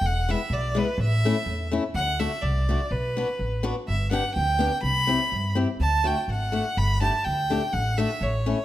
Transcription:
<<
  \new Staff \with { instrumentName = "Fiddle" } { \time 2/4 \key d \major \tempo 4 = 125 fis''8 e''8 d''8 b'8 | e''4. r8 | fis''8 e''8 d''4 | b'4. r8 |
e''8 fis''8 g''4 | b''4. r8 | a''8 g''8 fis''4 | b''8 a''8 g''4 |
fis''8 e''8 cis''4 | }
  \new Staff \with { instrumentName = "Steel-string acoustic guitar" } { \time 2/4 \key d \major r8 <gis b e'>8 r8 <gis b e'>8 | r8 <a cis' e'>8 r8 <a cis' e'>8 | r8 <a d' fis'>8 r8 <a d' fis'>8 | r8 <b d' fis'>8 r8 <b d' fis'>8 |
r8 <b d' g'>8 r8 <b d' g'>8 | r8 <c' e' g'>8 r8 <c' e' g'>8 | r8 <a d' fis'>8 r8 <a d' fis'>8 | r8 <a d' g'>8 r8 <a d' g'>8 |
r8 <a d' fis'>8 r8 <a cis' e'>8 | }
  \new Staff \with { instrumentName = "Upright bass" } { \clef bass \time 2/4 \key d \major e,,4 b,,4 | a,,4 e,4 | d,4 c,4 | b,,4 a,,4 |
g,,4 d,4 | c,4 g,4 | d,4 gis,,4 | g,,4 d,4 |
a,,4 a,,4 | }
>>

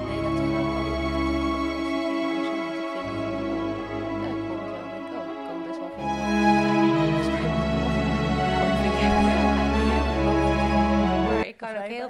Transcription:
<<
  \new Staff \with { instrumentName = "Violin section" } { \time 12/8 \key cis \minor \tempo 4. = 42 cis'''1~ cis'''8 r4. | gis''4 dis''8 e''4 fis''8 gis''4 a''8 gis''4 fis''16 a''16 | }
  \new Staff \with { instrumentName = "Violin section" } { \time 12/8 \key cis \minor << { e''1. | e''1~ e''8 cis''4. | } \\ { gis16 cis'16 e'16 gis'16 e'16 cis'16 gis16 cis'16 e'16 gis'16 e'16 cis'16 gis16 cis'16 e'16 gis'16 e'16 cis'16 gis16 cis'16 e'16 gis'16 e'16 cis'16 | e'4. fis'2. e'4. | } >> }
  \new Staff \with { instrumentName = "Viola section" } { \time 12/8 \key cis \minor <cis' e'>1. | <gis e'>4. <a cis'>4. <gis cis'>4. <gis e'>4. | }
  \new Staff \with { instrumentName = "Cello section" } { \clef bass \time 12/8 \key cis \minor cis4. r4. gis,4. r4. | gis4 dis8 e4 fis8 gis4 a8 gis4 fis16 a16 | }
  \new Staff \with { instrumentName = "Double bass section" } { \clef bass \time 12/8 \key cis \minor cis,4. r4. gis,,4. r4. | cis,1. | }
>>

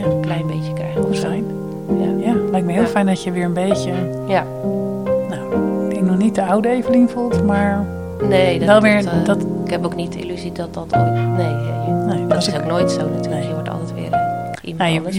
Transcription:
<<
  \new Staff \with { instrumentName = "Felt piano" } { \time 4/4 \key bes \dorian \tempo 4 = 66 c''4 bes'4 r8 aes'8 bes'4 | ees''4. c''8 bes'4. c''8 | bes'4 aes'4 r2 | f''4. ees''8 des''4. f''8 | }
  \new Staff \with { instrumentName = "Felt piano" } { \clef bass \time 4/4 \key bes \dorian ees4 g4 <g bes f'>2 | c4 g4 <g bes ees'>2 | f,4 c4 <f aes ees'>2 | bes,4 f4 <f bes des'>2 | }
>>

